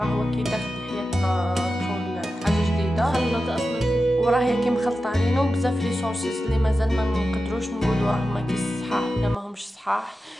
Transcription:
0.00 0.90 B1 medium
0.00 0.46 B2 medium
0.00 0.46 D#3 medium
0.00 0.44 F#3 medium
0.00 0.46 B3 medium
0.00 0.46 D#4 medium
0.00 0.47 B4 medium
0.00 0.44 D#5 loud
0.45 0.89 F#3 medium
0.45 0.89 B3 medium
0.45 0.88 D#4 medium
0.45 0.87 B4 medium
0.45 1.12 D#5 medium
0.88 1.56 F#3 soft
0.88 1.56 B3 soft
0.88 1.55 D#4 soft
0.88 1.54 B4 medium
1.13 2.23 F#2 medium
1.13 1.55 F#5 medium
1.55 1.78 F#3 soft
1.55 1.79 B3 soft
1.55 1.80 D#4 soft
1.55 1.80 B4 soft
1.55 2.19 F#5 loud
1.79 2.46 F#3 medium
1.79 2.46 B3 medium
1.79 2.47 D#4 medium
1.79 2.46 B4 medium
2.23 2.28 D#5 medium
2.41 2.47 D#5 medium
2.46 3.57 E2 medium
2.46 3.13 E3 medium
2.46 3.12 G#3 medium
2.46 3.12 B3 medium
2.46 3.13 E4 medium
2.46 3.13 B4 medium
2.46 3.14 E5 medium
3.13 3.56 G#3 medium
3.13 3.56 B3 medium
3.13 3.55 E4 medium
3.13 3.54 B4 medium
3.13 3.57 D#5 medium
3.56 4.24 B3 soft
3.56 4.23 E4 soft
3.56 4.22 B4 medium
3.56 3.82 C#5 medium
3.80 4.91 B1 medium
3.80 4.87 B4 medium
4.23 4.46 B3 soft
4.23 4.47 E4 soft
4.23 4.47 B4 medium
4.47 5.13 G#3 medium
4.47 5.14 B3 medium
4.47 5.14 E4 medium
4.47 5.14 B4 medium
5.14 6.25 F#2 medium
5.14 5.80 F#3 medium
5.14 5.79 C#4 medium
5.14 5.81 F#4 medium
5.14 5.81 A#4 medium
5.80 6.24 F#3 medium
5.80 6.24 C#4 medium
5.80 6.23 F#4 medium
5.80 6.22 A#4 medium
6.23 6.91 C#4 soft
6.23 6.90 F#4 medium
6.23 6.88 A#4 medium
6.48 7.59 C#2 medium
6.90 7.13 C#4 soft
6.90 7.14 F#4 medium
6.90 7.14 A#4 medium
7.14 7.82 F#3 medium
7.14 7.82 C#4 medium
7.14 7.82 F#4 medium
7.14 7.82 A#4 medium
7.81 8.92 B1 medium
7.81 8.49 B2 medium
7.81 8.49 D#3 medium
7.81 8.47 F#3 medium
7.81 8.48 B3 medium
7.81 8.48 D#4 medium
7.81 8.49 B4 medium
8.48 8.92 F#3 medium
8.48 8.91 B3 medium
8.48 8.91 D#4 medium
8.48 8.90 B4 medium
8.91 9.35 F#3 soft
8.91 9.35 B3 medium
8.91 9.35 D#4 medium
8.91 9.35 B4 medium
9.16 9.35 A#1 medium

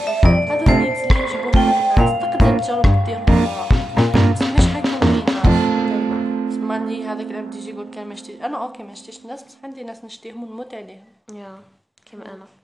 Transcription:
0.07 0.25 E5 medium
0.23 0.32 F2 loud
0.23 0.69 D5 medium
0.23 kick loud
0.23 hi-hat pedal medium
0.23 low conga medium
0.66 0.75 C3 medium
0.66 0.82 A3 medium
0.66 0.82 C4 medium
0.66 0.83 F4 medium
0.66 0.83 A4 medium
0.66 1.57 C5 medium
0.66 kick medium
0.66 closed hi-hat medium
0.66 low conga medium
1.10 kick loud
1.10 cross-stick loud
1.53 1.69 A3 medium
1.53 1.69 C4 medium
1.53 1.69 F4 medium
1.53 1.70 A4 medium
1.53 2.00 G5 medium
1.53 kick medium
1.53 open hi-hat medium
1.79 muted clean electric guitar stroke soft
1.97 2.05 A#2 loud
1.97 4.55 F5 medium
1.97 kick loud
1.97 hi-hat pedal medium
1.97 low conga medium
2.40 2.49 A2 medium
2.40 2.56 A#3 medium
2.40 2.56 D4 medium
2.40 2.56 F4 medium
2.40 2.57 A#4 medium
2.40 kick medium
2.40 closed hi-hat medium
2.40 low conga medium
2.84 2.93 G2 medium
2.84 kick loud
2.84 cross-stick loud
3.27 3.36 F2 medium
3.27 3.43 A#3 medium
3.27 3.43 D4 medium
3.27 3.43 F4 medium
3.27 3.44 A#4 medium
3.27 kick medium
3.27 open hi-hat medium
3.71 kick loud
3.71 snare medium
3.71 low conga medium
3.97 4.05 A#2 medium
3.97 snare soft
4.14 4.23 G2 medium
4.14 4.30 A#3 medium
4.14 4.30 D4 medium
4.14 4.30 F4 medium
4.14 4.30 A#4 medium
4.14 snare medium
4.14 low conga medium
4.41 snare medium
4.58 4.66 F2 medium
4.58 kick loud
4.58 snare medium
4.84 snare medium
5.01 5.10 E2 medium
5.01 5.17 A#3 medium
5.01 5.17 D4 medium
5.01 5.17 F4 medium
5.01 5.18 A#4 medium
5.01 snare medium
5.26 muted clean electric guitar stroke soft
5.26 snare medium
5.43 5.53 F2 medium
5.43 9.81 A3 medium
5.43 9.83 C4 medium
5.43 9.84 F4 medium
5.43 kick medium
5.43 crash medium
5.43 low conga medium
5.48 9.86 A4 medium

